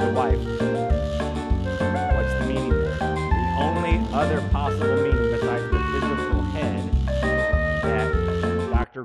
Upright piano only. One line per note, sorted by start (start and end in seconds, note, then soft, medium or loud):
0.00 0.05 A#4 loud
0.15 0.31 D4 medium
0.15 0.31 G4 medium
0.15 0.31 A#4 medium
0.60 0.81 D4 medium
0.60 0.81 G4 medium
0.60 0.81 A#4 medium
1.20 1.25 D4 medium
1.20 1.25 F#4 medium
1.20 1.26 A4 medium
1.35 1.51 D4 medium
1.35 1.51 F#4 medium
1.35 1.51 A4 medium
1.80 2.02 D4 medium
1.80 2.02 F#4 medium
1.80 2.02 A4 medium
2.41 2.46 D#4 medium
2.41 2.46 G4 medium
2.41 2.46 C5 medium
2.56 2.72 D#4 medium
2.56 2.72 G4 medium
2.56 2.72 C5 medium
3.01 3.22 D#4 medium
3.01 3.22 G4 medium
3.01 3.22 C5 medium
3.61 3.66 F4 medium
3.61 3.66 A4 medium
3.61 3.67 C5 medium
3.76 3.92 F4 medium
3.76 3.92 A4 medium
3.76 3.92 C5 medium
4.21 4.42 F4 medium
4.21 4.42 A4 medium
4.21 4.43 D5 loud
4.81 4.87 D4 medium
4.81 4.87 G4 medium
4.81 4.87 A#4 medium
4.96 5.12 D4 medium
4.96 5.12 G4 medium
4.96 5.13 C5 medium
5.41 5.63 D4 medium
5.41 5.63 G4 medium
5.41 5.63 A#4 medium
6.02 6.07 D4 medium
6.02 6.08 F#4 medium
6.02 6.08 A4 medium
6.17 6.33 D4 medium
6.17 6.33 F#4 medium
6.17 6.33 C5 medium
6.62 6.83 D4 medium
6.62 6.84 F#4 medium
6.62 6.84 A4 medium
7.22 7.28 C4 medium
7.22 7.28 D#4 medium
7.22 7.28 G4 medium
7.37 7.53 C4 medium
7.37 7.54 D#4 medium
7.37 7.54 A4 medium
7.82 8.04 C4 medium
7.82 8.04 D#4 medium
7.82 8.04 G4 medium
8.43 8.49 C4 medium
8.43 8.49 F4 medium
8.43 8.49 A4 medium
8.58 8.74 C4 medium
8.58 8.74 F4 medium
8.58 8.75 A4 medium